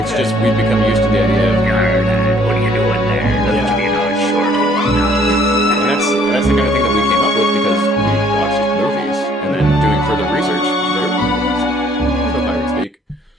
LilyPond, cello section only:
\new Staff \with { instrumentName = "Cello section" } { \clef bass \time 4/4 \key fis \minor \tempo 4 = 75 a,1 | b,4 r4 b,4 r4 | cis4 r4 gis,4 r4 | d4 r4 b,4 cis4 | }